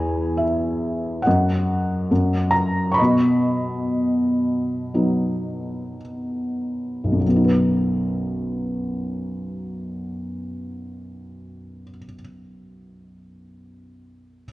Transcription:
Already playing: E2 B4 G#5
0.37 E5
1.22 D#5 F#5
1.27 F#2
2.11 F#2
2.51 A#5
2.91 B5 C#6
2.98 B2 D#5
4.94 F#3 B3 D#4
7.04 B1
7.12 F#2
7.20 F#3
7.28 B3
7.36 D#4
7.44 B4

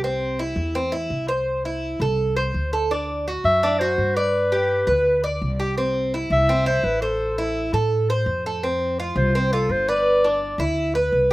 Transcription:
Already playing: C2
0.04 C4
0.39 E4
0.56 E2
0.75 C4
0.92 E4
1.10 C2
1.28 C5
1.65 E4
2.00 C2 A4
2.36 C5
2.54 D2
2.73 A4
2.91 D4
3.28 F#4
3.44 F#2 E5
3.63 D4
3.79 F#4 C5
3.98 G2
4.15 B4 D5
4.52 G4
4.87 D2 B4
5.24 D5
5.42 C2
5.60 G4
5.78 C4
6.14 E4
6.30 C2 E5
6.49 C4
6.66 E4 C5
6.84 A1 B4
7.02 A4 C5
7.38 E4
7.73 A2 A4
8.10 C5
8.26 F2
8.46 A4
8.63 C4
9.00 F4
9.16 C2 C5
9.35 C4
9.53 F4 A4
9.69 G1 C5
9.88 B4 D5
10.24 D4
10.58 D2 E4
10.95 B4
11.12 C2

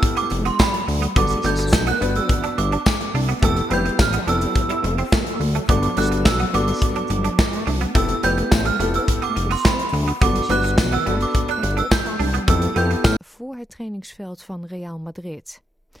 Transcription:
Already playing: B3 E4 G4 A4 E6
0.03 kick, closed hi-hat
0.17 B3 D6, closed hi-hat
0.31 F1, muted clean electric guitar stroke, closed hi-hat
0.45 B3 C6, closed hi-hat
0.59 C4 B5, kick, snare, tambourine
0.74 closed hi-hat
0.88 D2, muted clean electric guitar stroke, open hi-hat
1.02 B3, closed hi-hat
1.15 G1 B3 D4 F#4 A4 D6, kick, closed hi-hat
1.30 closed hi-hat
1.44 G1 A3 B3 D4 F#4 A4 G6, closed hi-hat
1.59 muted clean electric guitar stroke, closed hi-hat
1.73 B1, muted clean electric guitar stroke, kick, snare, tambourine
1.87 B3 F#6, closed hi-hat
2.00 G1 B3 D4 F#4 B4, closed hi-hat
2.10 F#6
2.15 E6, closed hi-hat
2.29 kick, closed hi-hat
2.43 D4, closed hi-hat
2.58 G1 D6, muted clean electric guitar stroke, closed hi-hat
2.72 D4, closed hi-hat
2.86 muted clean electric guitar stroke, kick, snare, tambourine
3.01 closed hi-hat
3.14 C2 D4, open hi-hat
3.29 B3, closed hi-hat
3.42 F1 A3 B3 E4 G4 A4 E6, kick, closed hi-hat
3.56 closed hi-hat
3.70 F1 B3 C4 E4 G4 B4 G6, closed hi-hat
3.85 muted clean electric guitar stroke, closed hi-hat
3.99 A1 F6, muted clean electric guitar stroke, kick, snare, tambourine
4.13 B3, closed hi-hat
4.27 F1 B3 D4 E4 G4 A4 E6, closed hi-hat
4.42 closed hi-hat
4.55 kick, closed hi-hat
4.69 E4, closed hi-hat
4.84 F1, muted clean electric guitar stroke, closed hi-hat
4.98 C4, closed hi-hat
5.12 A3, kick, snare, tambourine
5.26 closed hi-hat
5.40 D2, muted clean electric guitar stroke, open hi-hat
5.55 A3, closed hi-hat
5.69 G1 B3 D4 F#4 A4 D6, kick, closed hi-hat
5.83 closed hi-hat
5.97 G1 A3 B3 D4 F#4 A4 F#6, closed hi-hat
6.12 muted clean electric guitar stroke, closed hi-hat
6.25 B1 E6, muted clean electric guitar stroke, kick, snare, tambourine
6.39 B3, closed hi-hat
6.53 G1 B3 D4 F#4 A4 D6, closed hi-hat
6.68 D6, closed hi-hat
6.82 kick, closed hi-hat
6.96 D4, closed hi-hat
7.10 G1, muted clean electric guitar stroke, closed hi-hat
7.24 D4, closed hi-hat
7.39 muted clean electric guitar stroke, kick, snare, tambourine
7.53 closed hi-hat
7.67 C2 D4, open hi-hat
7.81 B3, closed hi-hat
7.95 F1 A3 B3 E4 G4 A4 E6, kick, closed hi-hat
8.09 closed hi-hat
8.23 F1 G3 B3 E4 G4 B4 G6, closed hi-hat
8.38 muted clean electric guitar stroke, closed hi-hat
8.51 A1, muted clean electric guitar stroke, kick, snare, tambourine
8.65 A3 F6, closed hi-hat
8.80 F1 A3 B3 E4 G4 A4, closed hi-hat
8.94 E6, closed hi-hat
9.08 kick, closed hi-hat
9.22 B3 D6, closed hi-hat
9.36 F1, muted clean electric guitar stroke, closed hi-hat
9.51 B3 C6, closed hi-hat
9.65 C4 B5, kick, snare, tambourine
9.79 closed hi-hat
9.93 D2, muted clean electric guitar stroke, open hi-hat
10.08 B3, closed hi-hat
10.21 G1 B3 D4 F#4 A4 D6, kick, closed hi-hat
10.35 closed hi-hat
10.49 G1 A3 B3 D4 F#4 B4 F#6, closed hi-hat
10.64 muted clean electric guitar stroke, closed hi-hat
10.78 B1, muted clean electric guitar stroke, kick, snare, tambourine
10.92 B3 E6, closed hi-hat
11.06 G1 B3 D4 F#4 A4, closed hi-hat
11.21 D6, closed hi-hat
11.35 kick, closed hi-hat
11.48 D4 F#6, closed hi-hat
11.63 G1, muted clean electric guitar stroke, closed hi-hat
11.77 D4 E6, closed hi-hat
11.91 G6, muted clean electric guitar stroke, kick, snare, tambourine
12.06 closed hi-hat
12.19 C2 D4, open hi-hat
12.34 B3, closed hi-hat
12.47 F2 A3 B3 E4 G4 A4 E6, kick, closed hi-hat
12.62 closed hi-hat
12.76 F2 B3 E4 G4 A4 G6, closed hi-hat
12.91 muted clean electric guitar stroke, closed hi-hat
13.04 A2 F6, muted clean electric guitar stroke, kick, snare, tambourine

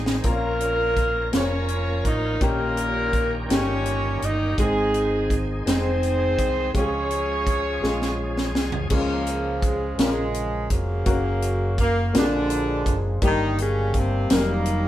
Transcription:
Already playing: A1 G#2 D#3 G#3 C4 D#4 G#4
0.06 snare
0.24 A#1 A#2 F3 A#3 C4 C#4 F4 A#4, kick, closed hi-hat
0.31 C#4
0.60 closed hi-hat
0.97 kick, closed hi-hat
1.32 F1 A#3 C#4 F4 A#4 C5 C#5, snare, closed hi-hat
1.40 C#5
1.68 closed hi-hat
2.05 A1 D#4 D#5, kick, closed hi-hat
2.41 A#1 A#2 D#3 A#3 C#4 D#4 F#4 G4 A#4, kick, closed hi-hat
2.47 G4
2.77 closed hi-hat
3.13 kick, closed hi-hat
3.49 G1 A#3 C#4 D#4 G4 C#5, snare, closed hi-hat
3.86 closed hi-hat
4.21 G1 D#4 D#5, closed hi-hat
4.58 G#1 G#2 D#3 G#3 A#3 C4 D#4 G#4, kick, closed hi-hat
4.66 C4
4.94 closed hi-hat
5.30 kick, closed hi-hat
5.66 F1 G#3 C4 D#4 G#4 C5, snare, closed hi-hat
6.03 closed hi-hat
6.38 C2, kick, closed hi-hat
6.74 C#2 C#3 F3 G#3 C#4 F4 G4 G#4 C#5, kick, closed hi-hat
6.81 G#4
7.11 closed hi-hat
7.47 kick, closed hi-hat
7.82 A#1 G#3 C#4 F4 G#4, snare
8.02 snare
8.38 snare
8.54 C2, snare
8.72 floor tom
8.90 C#2 C#3 F3 G#3 A#3 C#4 F4 G#4, kick, crash
9.27 closed hi-hat
9.62 G#3, kick, closed hi-hat
9.98 A#1 C#3 F3 G#3 C#4 F4 A#4, snare, closed hi-hat
10.34 closed hi-hat
10.70 F1 C#3 F#3 A#3, kick, closed hi-hat
11.06 F#1 A#3 C#4 F#4 A#4, kick, closed hi-hat
11.42 closed hi-hat
11.78 A#3, kick, closed hi-hat
12.13 A#1 A#2 D3 F3 G#3 A#3 D4 F4 F#4, snare, closed hi-hat
12.22 G#4
12.50 closed hi-hat
12.86 F#1, kick, closed hi-hat
13.22 G1 G2 D#3 G3 A#3 D#4 G4, kick, closed hi-hat
13.58 C#3 C#4, closed hi-hat
13.94 C3 C4, kick, closed hi-hat
14.30 F1 D#3 F#3 G3 A#3 D#4 A#4, snare, closed hi-hat
14.37 G3
14.66 closed hi-hat

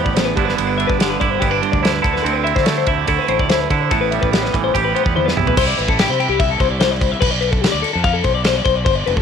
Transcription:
Already playing: A2 E3 G3 B3 G4
0.04 A1 D5, kick
0.14 E2 C5, snare, ride
0.25 B4
0.35 G1 G2 D3 B3 D4 E4 G4, kick, ride
0.45 B4, snare
0.55 G1 B3 A4, ride
0.67 B4
0.78 D4 E5, ride
0.87 G1 B4, kick
0.99 D3 G4, snare, ride
1.10 B4
1.20 G1 E4 D5, kick, ride
1.30 C5
1.40 G1 B3 G4, kick, ride
1.51 D4 B4
1.62 G2 C5, ride
1.72 D2 D5, kick
1.82 E4 C5, snare, ride
1.92 B4
2.02 D2 D3 E4 A4, kick, ride
2.14 B4, snare
2.22 D2 C4 A4, ride
2.33 B4
2.44 E4 E5, ride
2.56 D3 C5, kick, snare
2.64 A3 A4, snare, ride
2.78 C5
2.87 D2 E4 E5, kick, ride
2.98 D5
3.07 D2 E4 A4, kick, ride
3.19 B4
3.28 A1 A2 C5, ride
3.39 D2 D5, kick
3.49 E4 C5, snare, ride
3.61 B4
3.70 D3 E4 A4, kick, ride
3.81 C5
3.90 A1 A2 B3 A4, kick, ride
4.01 B4
4.11 G3 E5, ride
4.21 A1 B4, kick
4.32 B3 G4, snare, ride
4.43 B4, snare
4.53 A1 E3 D5, kick, ride
4.64 C5
4.74 A1 G4, kick, ride
4.85 B4
4.95 B3 C5, ride
5.04 E2 D5, kick
5.16 E2 C5, high tom
5.26 B4, snare
5.37 B1 E4 G4, mid tom
5.47 B4, floor tom
5.57 C2 C5, kick, crash
5.67 D5
5.78 A1 B4, crash
5.88 A4, kick
5.99 G4, snare, crash
6.09 C3 C5
6.20 G4, crash
6.29 C2 G4
6.40 E5, kick, crash
6.51 A4
6.60 C2 C5, kick, crash
6.70 D5
6.80 C5, snare, crash
6.91 D5
7.01 C5, kick, crash
7.12 E5
7.21 B1 B4, kick, crash
7.31 D5
7.41 B4, crash
7.51 A4, kick
7.61 G4, snare, crash
7.72 D2 D5
7.82 A4, crash
7.93 F2 A4
8.04 F5, kick, crash
8.14 A4
8.24 B1 C5, kick, crash
8.35 D5
8.44 C5, snare, crash
8.56 D5
8.65 B1 C5, kick, crash
8.75 D5
8.85 G1 C5, kick, crash
8.95 D5
9.06 F1 B4, crash
9.16 A4, kick

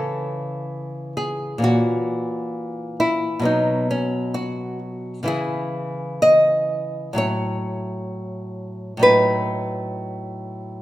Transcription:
Already playing: C#3 E3 C#4 A4
1.17 G#4
1.58 A#2 E3
1.62 C#4 F#4
3.00 E4
3.39 B2 F#3 B3
3.45 D#4
3.91 C#4
4.34 F#4
5.23 C#3 E3 E4
5.28 G#4
6.22 D#5
7.13 A2 F#3 E4
7.18 C#5
8.97 A2 F#3 D#4
9.03 B4

